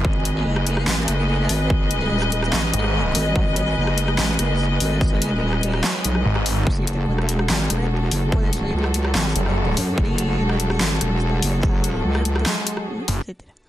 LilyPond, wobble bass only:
\new Staff \with { instrumentName = "Wobble bass" } { \clef bass \time 4/4 \key fis \dorian \tempo 4 = 145 gis,,4 fis,,4 a,,8 fis,,4 gis,,8~ | gis,,4 dis,,4 a,,8 r4 gis,,8 | gis,,4 fis,,4 a,,8 fis,,4 gis,,8~ | gis,,4 dis,,4 r8 b,,8 r4 |
fis,,4 e,,4 gis,,8 e,,4 fis,,8~ | fis,,4 cis,4 gis,,8 r4 fis,8 | fis,,4 e,,4 gis,,8 e,,4 fis,,8~ | fis,,4 cis,4 r2 | }